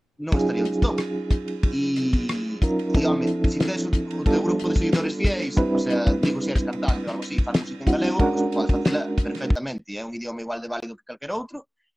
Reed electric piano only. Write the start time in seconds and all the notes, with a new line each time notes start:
0.32 F#3 C#4 D#4 F4 G#4
2.63 F#3 C#4 D#4 F4 A#4
2.94 F3 C4 D4 E4 A4
4.26 G3 B3 D4 F4 A4
5.56 G3 C4 D4 E4 B4
7.86 G3 C4 D4 E4 F#4
8.18 G#3 C#4 D4 F#4 A#4